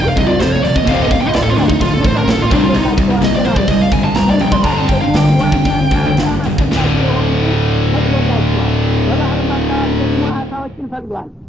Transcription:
Already playing: distorted electric guitar F2 C3
0.09 lead electric guitar F5
0.16 picked electric bass C2, distorted electric guitar F2 C3, lead electric guitar D#5, kick, open hi-hat
0.28 distorted electric guitar F2 C3, lead electric guitar D5
0.40 distorted electric guitar F2 C3, picked electric bass F2, lead electric guitar C5, snare, open hi-hat
0.53 lead electric guitar C#5
0.63 picked electric bass D#1, distorted electric guitar F2 C3, lead electric guitar D5, open hi-hat
0.75 distorted electric guitar F2 C3, lead electric guitar D#5, kick
0.85 picked electric bass D1, distorted electric guitar D2 A2 D3, kick, open hi-hat
0.89 lead electric guitar F5
1.02 lead electric guitar D#5
1.10 distorted electric guitar D2 A2, lead electric guitar F5, kick, open hi-hat
1.21 distorted electric guitar D2 A2, lead electric guitar G5
1.27 lead electric guitar D#5
1.33 picked electric bass D1, distorted electric guitar D2 A2, lead electric guitar D5, snare, open hi-hat
1.42 lead electric guitar A4
1.49 lead electric guitar F4
1.57 picked electric bass D1, distorted electric guitar D2 A2, lead electric guitar D4, open hi-hat
1.68 distorted electric guitar D2 A2, lead electric guitar D#4, kick
1.80 picked electric bass D1, distorted electric guitar D2 A2, lead electric guitar F4, kick, open hi-hat
1.94 lead electric guitar A4
2.03 picked electric bass A1, distorted electric guitar D2 A2, lead electric guitar C5, kick, open hi-hat
2.14 distorted electric guitar D2 A2, lead electric guitar A#4
2.26 picked electric bass D1, distorted electric guitar D2 A2, snare, open hi-hat
2.31 lead electric guitar A4
2.42 lead electric guitar F4
2.50 picked electric bass C2, distorted electric guitar C3 G3 C4, lead electric guitar D4, kick, open hi-hat
2.61 distorted electric guitar C3 G3, lead electric guitar F4
2.73 picked electric bass C2, distorted electric guitar C3 G3, open hi-hat
2.77 lead electric guitar D#4
2.97 picked electric bass C2, distorted electric guitar C3 G3, kick, open hi-hat
3.10 distorted electric guitar C3 G3
3.21 picked electric bass C2, distorted electric guitar C3 G3, lead electric guitar D#5, snare, open hi-hat
3.36 lead electric guitar D5
3.45 picked electric bass A#1, distorted electric guitar C3 G3, lead electric guitar C5, open hi-hat
3.56 distorted electric guitar C3 G3, lead electric guitar D5, kick
3.68 picked electric bass C2, distorted electric guitar C3 G3, lead electric guitar D#5, kick, open hi-hat
3.82 lead electric guitar F5
3.92 picked electric bass G1, distorted electric guitar C3 G3, lead electric guitar G#5, kick, open hi-hat
4.04 distorted electric guitar C3 G3, lead electric guitar A5
4.15 picked electric bass C2, distorted electric guitar C3 G3, lead electric guitar A#5, snare, open hi-hat
4.30 lead electric guitar D5
4.39 picked electric bass A#1, distorted electric guitar C3 G3, lead electric guitar G5, open hi-hat
4.52 distorted electric guitar C3 G3, lead electric guitar C6, kick
4.63 picked electric bass G1, distorted electric guitar G2 D3 G3, lead electric guitar A#5, kick, open hi-hat
4.78 lead electric guitar A5
4.88 distorted electric guitar G2 D3, lead electric guitar G5, kick, open hi-hat
5.01 distorted electric guitar G2 D3, lead electric guitar F5
5.14 picked electric bass G1, distorted electric guitar G2 D3, lead electric guitar G5, snare, open hi-hat
5.39 picked electric bass G1, distorted electric guitar G2 D3, open hi-hat
5.52 distorted electric guitar G2 D3, kick
5.65 picked electric bass G1, distorted electric guitar G2 D3, kick, open hi-hat
5.91 picked electric bass D2, distorted electric guitar G2 D3, kick, open hi-hat
6.06 distorted electric guitar G2 D3
6.17 picked electric bass G1, distorted electric guitar G2 D3, snare, open hi-hat
6.44 picked electric bass D#1, distorted electric guitar G2 D3, open hi-hat
6.58 distorted electric guitar G2 D3, kick
6.71 picked electric bass D1, distorted electric guitar D2 A2 D3, snare

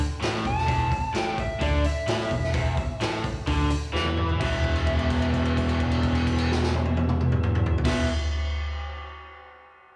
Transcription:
0.21 picked electric bass A1, overdriven electric guitar A2, snare, open hi-hat
0.35 snare
0.44 picked electric bass E1, overdriven electric guitar E2, electric slide guitar A5, kick, open hi-hat
0.58 snare
0.67 picked electric bass E1, overdriven electric guitar E2, kick, open hi-hat
0.92 muted overdriven electric guitar stroke, muted picked electric bass stroke, kick, open hi-hat
1.14 picked electric bass A1, overdriven electric guitar A2, electric slide guitar G5, snare, open hi-hat
1.38 electric slide guitar E5, muted picked electric bass stroke, muted overdriven electric guitar stroke, kick, open hi-hat
1.61 picked electric bass D2, overdriven electric guitar D3, electric slide guitar D5, kick, open hi-hat
1.84 electric slide guitar E5, muted picked electric bass stroke, muted overdriven electric guitar stroke, open hi-hat
2.07 picked electric bass A1, overdriven electric guitar A2, snare, open hi-hat
2.21 snare
2.31 picked electric bass E1, overdriven electric guitar E2, kick, open hi-hat
2.44 snare
2.54 picked electric bass E1, overdriven electric guitar E2, kick, open hi-hat
2.77 muted picked electric bass stroke, muted overdriven electric guitar stroke, kick, open hi-hat
3.00 picked electric bass A1, overdriven electric guitar A2, snare, open hi-hat
3.24 muted picked electric bass stroke, muted overdriven electric guitar stroke, kick, open hi-hat
3.47 picked electric bass D2, overdriven electric guitar D3, kick, open hi-hat
3.70 muted picked electric bass stroke, muted overdriven electric guitar stroke, open hi-hat
3.93 picked electric bass E2, overdriven electric guitar E3, snare
4.05 high tom
4.17 mid tom
4.29 floor tom
4.40 picked electric bass E1, overdriven electric guitar E2 B2, electric slide guitar E5, kick, crash
4.44 overdriven electric guitar E3
4.64 kick, crash
4.76 crash
4.87 kick, crash
4.99 crash
5.10 kick, crash
5.22 crash
5.34 kick, crash
5.45 crash
5.57 kick, crash
5.69 crash
5.80 kick, crash
5.92 crash
6.03 kick, crash
6.15 crash
6.27 kick, crash
6.38 crash
6.52 snare
6.63 snare
6.74 high tom
6.86 high tom
6.97 high tom
7.09 mid tom
7.21 mid tom
7.32 mid tom
7.43 mid tom
7.55 mid tom
7.66 floor tom
7.78 floor tom
7.84 picked electric bass E1, overdriven electric guitar E2 B2, electric slide guitar E5, kick, snare, crash
7.88 overdriven electric guitar E3

